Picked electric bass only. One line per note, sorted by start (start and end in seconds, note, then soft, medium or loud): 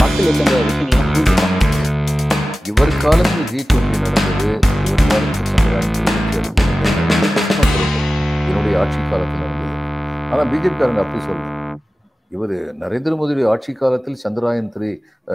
0.00 0.79 D2 loud
0.93 1.23 D2 medium
1.27 1.57 F#2 loud
1.61 2.41 D2 medium
2.78 3.07 C#2 medium
3.12 3.32 A1 medium
3.71 4.50 G1 loud
4.63 4.93 G1 loud
4.99 5.29 D2 loud
5.34 5.55 G1 medium
5.58 6.43 A1 loud
6.58 6.91 F#1 loud
6.97 7.19 E2 medium
7.63 11.71 D2 medium